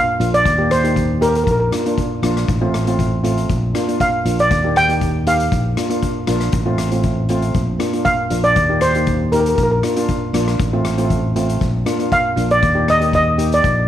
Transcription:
Already playing: F5
0.20 A#1 A#3 D4 F4, closed hi-hat
0.34 D5, closed hi-hat
0.45 D#2, kick, closed hi-hat
0.58 A#3 D#4 G4
0.71 C5, cross-stick, closed hi-hat
0.84 A#3 D#4 G4, closed hi-hat
0.96 kick, closed hi-hat
1.21 A#3 D#4 G4 A#4, closed hi-hat
1.29 A#4
1.35 A#4, closed hi-hat
1.44 A#1 A#4, kick, closed hi-hat
1.51 A#4
1.60 A#4
1.72 A#3 D4 F4, cross-stick, closed hi-hat
1.86 A#3 D4 F4, closed hi-hat
1.98 kick, closed hi-hat
2.22 A#1 A#3 D4 F4, cross-stick, closed hi-hat
2.37 cross-stick, closed hi-hat
2.48 A1, kick, closed hi-hat
2.61 A3 C4 F4
2.74 cross-stick, closed hi-hat
2.87 A3 C4 F4, closed hi-hat
2.99 kick, closed hi-hat
3.24 A3 C4 F4, closed hi-hat
3.38 closed hi-hat
3.49 A#1, kick, closed hi-hat
3.74 A#3 D4 F4, cross-stick, closed hi-hat
3.88 A#3 D4 F4, closed hi-hat
4.00 F5, kick, closed hi-hat
4.25 A#1 A#3 D4 F4, closed hi-hat
4.39 D5, closed hi-hat
4.51 D#2, kick, closed hi-hat
4.64 A#3 D#4 G4
4.76 G5, cross-stick, closed hi-hat
4.89 A#3 D#4 G4, closed hi-hat
5.01 kick, closed hi-hat
5.27 A#3 D#4 G4 F5, closed hi-hat
5.40 closed hi-hat
5.52 A#1, kick, closed hi-hat
5.77 A#3 D4 F4, cross-stick, closed hi-hat
5.90 A#3 D4 F4, closed hi-hat
6.03 kick, closed hi-hat
6.27 A#1 A#3 D4 F4, cross-stick, closed hi-hat
6.41 cross-stick, closed hi-hat
6.52 A1, kick, closed hi-hat
6.66 A3 C4 F4
6.78 cross-stick, closed hi-hat
6.91 A3 C4 F4, closed hi-hat
7.03 kick, closed hi-hat
7.29 A3 C4 F4, closed hi-hat
7.42 closed hi-hat
7.54 A#1, kick, closed hi-hat
7.79 A#3 D4 F4, cross-stick, closed hi-hat
7.93 A#3 D4 F4, closed hi-hat
8.05 F5, kick, closed hi-hat
8.30 A#1 A#3 D4 F4, closed hi-hat
8.44 D5, closed hi-hat
8.56 D#2, kick, closed hi-hat
8.70 A#3 D#4 G4
8.81 C5, cross-stick, closed hi-hat
8.95 A#3 D#4 G4, closed hi-hat
9.07 kick, closed hi-hat
9.32 A#3 D#4 G4 A#4, closed hi-hat
9.40 A#4
9.46 A#4, closed hi-hat
9.55 A#1 A#4, kick, closed hi-hat
9.63 A#4
9.71 A#4
9.83 A#3 D4 F4, cross-stick, closed hi-hat
9.96 A#3 D4 F4, closed hi-hat
10.09 kick, closed hi-hat
10.33 A#1 A#3 D4 F4, cross-stick, closed hi-hat
10.48 cross-stick, closed hi-hat
10.59 A1, kick, closed hi-hat
10.73 A3 C4 F4
10.85 cross-stick, closed hi-hat
10.98 A3 C4 F4, closed hi-hat
11.10 kick, closed hi-hat
11.36 A3 C4 F4, closed hi-hat
11.50 closed hi-hat
11.61 A#1, kick, closed hi-hat
11.86 A#3 D4 F4, cross-stick, closed hi-hat
11.99 A#3 D4 F4, closed hi-hat
12.12 F5, kick, closed hi-hat
12.36 A#1 A#3 D4 F4, closed hi-hat
12.51 D5, closed hi-hat
12.63 D#2, kick, closed hi-hat
12.75 A#3 D#4 G4
12.88 D#5, cross-stick, closed hi-hat
13.00 A#3 D#4 G4, closed hi-hat
13.13 D#5, kick, closed hi-hat
13.38 A#3 D#4 G4, closed hi-hat
13.52 D5, closed hi-hat
13.64 A#1, kick, closed hi-hat

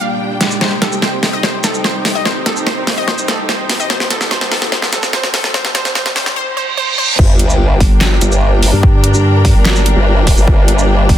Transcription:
Already playing: A#2 G3 A#3 D4 G4 G5, riser
0.00 F5
0.41 snare, closed hi-hat
0.51 shaker
0.61 C3 G3 D#4 C5, snare
0.82 A4, snare, closed hi-hat
0.92 C5, shaker
1.02 C5, snare
1.23 snare, open hi-hat
1.33 D#5
1.43 C5, snare
1.64 A4, snare, closed hi-hat, shaker
1.74 shaker
1.84 C5, snare
2.05 snare, open hi-hat
2.15 D#5
2.25 C5, snare
2.46 A4, snare, closed hi-hat
2.56 shaker
2.66 C5, snare
2.87 snare, open hi-hat
2.98 D#5
3.08 C5, snare
3.18 shaker
3.28 A4, snare, closed hi-hat
3.49 C5, snare
3.69 snare, open hi-hat
3.80 D#5, shaker
3.90 A4 C5, snare
4.00 snare
4.10 A4, snare, closed hi-hat
4.21 snare, shaker
4.31 C5, snare
4.41 snare
4.52 A4, snare, open hi-hat
4.62 snare
4.72 C5, snare
4.82 snare
4.93 A4, snare, closed hi-hat, shaker
5.03 snare, shaker
5.13 C5, snare
5.24 snare
5.34 A4, snare, open hi-hat
5.44 snare
5.54 C5, snare
5.65 snare
5.75 C5, snare, closed hi-hat
5.85 snare, shaker
5.95 C5, snare
6.06 snare
6.16 C5, snare, open hi-hat
6.26 snare
6.36 C5, reverse cymbal
6.57 C5
6.77 C5
6.98 C5
7.19 G1 D3 G3 A#3 D4 G4, kick, crash, sub drop
7.37 A#4 G5, closed hi-hat
7.50 shaker
7.80 G1, kick, open hi-hat
8.01 snare, clap
8.21 G1, closed hi-hat, shaker
8.32 shaker
8.63 G1, open hi-hat
8.73 G2
8.83 kick
9.04 closed hi-hat
9.14 shaker
9.45 kick, open hi-hat
9.55 G1
9.65 snare, clap
9.76 shaker
9.86 closed hi-hat
9.96 G1
10.27 kick, open hi-hat
10.37 G1, shaker
10.48 G1, kick
10.68 closed hi-hat
10.78 shaker
11.09 G1, kick, open hi-hat

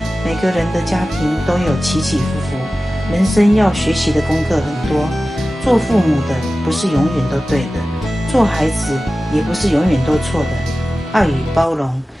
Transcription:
Already playing: A1 A4 C#5 E5 C#6
0.03 A2 E3 A3 C#4 E4 A4, tambourine
0.31 E3 A3 C#4 A4 F#5
0.45 A3 C#4 A4
0.56 A1 G#5
0.73 A3 C#4 A4
0.85 E3 A3 C#4 E4 G#5
0.89 A4
0.99 A3 C#4 A4
1.09 G#1 A2 F#5, tambourine
1.14 E3 A3 C#4 E4 A4
1.25 A3 C#4 A4
1.37 F#1 F#2 C#3 F#3 A3 A4 F#5 C#6
1.42 C#4 F#4
1.64 F#1 F#2 C#3 D#5
1.68 F#3 A3 C#4 F#4 A4
1.93 F#3 A3 C#4 F#4 A4
2.03 F#4 C#5
2.08 F#3 A3 C#4
2.18 F#2 C#3 F#3 A3 C#4 F#4, tambourine
2.22 A4
2.44 F#3 A3 E5
2.49 C#4 F#4
2.60 F#3 A3 C#4 F#4
2.72 F#1
2.87 F#3 A3 C#4 F#4
2.98 F#3 A3 C#4 A4
3.03 F#4
3.13 A3 C#4 F#4
3.17 F#3
3.24 F#1 F#2 C#3 F#3 A3 A4, tambourine
3.29 F#3 A3 C#4 F#4
3.40 F#3 A3 C#4 F#4
3.50 C#2 F#3 A3 C#4 A4
3.55 A3 C#4 F#4
3.75 E1 E3 B3 E4 G#4 B4 E5 G#5 E6
3.79 E2 B2 E3 G#3 B3 G#4
4.03 E3 E4 G#4
4.07 G#3 B3 G#4
4.19 G#3 B3 G#4 E5
4.24 E3
4.31 E2 B2 E3 E4, tambourine
4.35 G#3 B3 G#4
4.59 E3 G#3 B3 F#5
4.63 G#4
4.73 E3 G#3 B3 G#4
4.84 C2 C3 E3 G3 C4 E4 C5 E5 G5
4.88 C4 G4
4.99 G3 C4 G4
5.09 E3 E4 G4 G5
5.14 G3 C4 G4
5.26 G3 C4 G4
5.37 C2 C3 E3 G3 C4 E4 E5, tambourine
5.41 C4 G4
5.50 G3 C4 G4
5.63 B1 E3 G3 C4 E4
5.67 G4
5.90 E2 B2 E3 G#3 B3 E4 G#4 B4 C#5 G#5 E6
6.15 E3 G#3 B3 E4 G#4
6.20 G#4
6.30 G#3 B3 G#4 B4
6.34 E3
6.43 E2 B2 E3 G#3 E4, tambourine
6.47 B3 G#4
6.70 E3 G#3 B3 G#4 D#5
6.84 E3 G#3 B3 G#4
6.95 B1 B2 F#3 B3 B4 D#5 F#5 D#6
6.99 D#4 F#4
7.10 B3 D#4 F#4
7.22 F#3 B3 D#4 F#4 B4
7.35 B3 D#4 F#4
7.48 B1 B2 F#3 B3 B4, tambourine
7.52 D#4 F#4
7.63 B3 D#4 F#4
7.75 E2 F#3 B3 D#4 B4
7.79 F#4
8.01 A1 A2 E3 A3 E4 A4 C#5 E5 E6
8.05 C#4 A4
8.28 E3 A3 C#4 E4 A4
8.41 A3 C#4 A4 E5
8.54 A2 E3 A3 C#4 E4 A4, tambourine
8.81 E3 A3 C#4 A4 F#5
8.96 A3 C#4 A4
9.07 A1 G#5
9.22 A3 C#4 A4
9.34 E3 A3 C#4 E4 A4
9.38 A4
9.47 C#4 A4 F#5
9.52 A3
9.60 F1 A2 E3 A3 C#4 E4 A4, tambourine
9.74 C#4 A4
9.78 A3
9.84 E1 F#4 B4 E5 F#5
9.88 E2 B2 E3 B3 E4 F#4
10.11 E1 E3 B3 F#4 B4
10.16 E2 B2 E3 B3 E4 F#4
10.39 E3 B3 F#4 B4
10.43 E4 F#4
10.54 E3 B3 E4 F#4
10.65 E2 B2 E3 F#4 B4, tambourine
10.70 E3 B3 E4 F#4
10.94 E3 B3 E4 F#4
11.06 E3 B3 E4 F#4
11.20 E1
11.33 E3 B3 E4 F#4
11.45 E3 B3 E4 F#4 B4
11.59 B3 E4 F#4

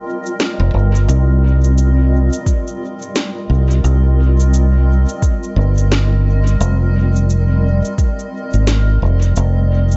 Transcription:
Already playing: G3 C4 F4 A#4 D#5
0.26 shaker
0.40 snare, shaker
0.60 F1
0.74 G1
0.95 shaker
1.08 C2, shaker
1.64 shaker
1.78 shaker
2.33 shaker
2.46 kick, shaker
2.67 shaker
3.02 shaker
3.16 snare, shaker
3.50 C2
3.71 shaker
3.84 C2, shaker
4.40 shaker
4.54 shaker
5.09 shaker
5.22 kick, shaker
5.43 shaker
5.56 G1
5.78 shaker
5.92 snare, shaker
6.47 shaker
6.61 F1, shaker
7.16 shaker
7.30 shaker
7.85 shaker
7.98 kick, shaker
8.19 shaker
8.53 G#1, shaker
8.67 snare, shaker
9.02 F1
9.22 shaker
9.36 F1, shaker
9.91 shaker

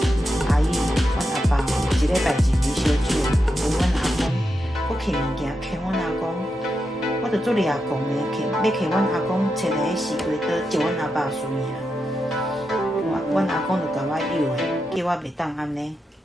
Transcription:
Already playing: A3 C4 G4 B4
0.02 G4, kick, snare, shaker
0.17 A1, shaker
0.26 open hi-hat, shaker
0.41 G1, cross-stick, closed hi-hat, shaker
0.50 A1, kick, closed hi-hat, shaker
0.63 closed hi-hat, shaker
0.73 A1, open hi-hat, shaker
0.88 closed hi-hat, shaker
0.97 C2 C4 E4 A4 B4, kick, snare, closed hi-hat, shaker
1.11 shaker
1.21 open hi-hat, shaker
1.35 C4 E4 A4 B4, closed hi-hat, shaker
1.44 kick, closed hi-hat, shaker
1.59 cross-stick, shaker
1.67 C2, open hi-hat, shaker
1.83 C2, closed hi-hat, shaker
1.91 kick, snare, closed hi-hat, shaker
2.06 A1, shaker
2.15 C4 E4 A4 B4, open hi-hat, shaker
2.29 cross-stick, closed hi-hat, shaker
2.39 kick, closed hi-hat, shaker
2.53 kick, closed hi-hat, shaker
2.62 open hi-hat, shaker
2.77 B1, closed hi-hat, shaker
2.86 C4 E4 A4 B4, kick, snare, closed hi-hat, shaker
3.00 shaker
3.10 G1, snare, open hi-hat, shaker
3.24 C4 E4 A4 B4, closed hi-hat, shaker
3.33 kick, closed hi-hat, shaker
3.47 cross-stick, shaker
3.57 A1, open hi-hat, shaker
3.72 open hi-hat, shaker
3.80 C2, kick, snare, shaker
3.95 snare, shaker
4.04 A1, snare, open hi-hat, shaker
4.19 A1, snare, closed hi-hat, shaker
4.28 C3 A3 C4 E4 A4, crash, sub drop
4.46 G5
4.60 D5
4.75 C4 E4 A4 B4
5.13 C4 E4 A4 B4
5.29 C5
5.93 C4 E4 A4 B4
6.64 C4 E4 A4 B4
7.02 C4 E4 A4 B4
8.53 C4 E4 A4 B4
8.91 C4 E4 A4 B4
9.71 C4 E4 A4 B4
10.42 C4 E4 A4 B4
10.80 C4 E4 A4 B4
11.84 D4
12.31 C4 E4 A4 B4
12.69 C4 E4 A4 B4
12.78 G4
12.93 G4
13.02 E4
13.25 D4
13.49 C4 E4 A4 B4
14.20 C4 E4 A4 B4
14.58 C4 E4 A4 B4
14.67 E4
14.91 G4

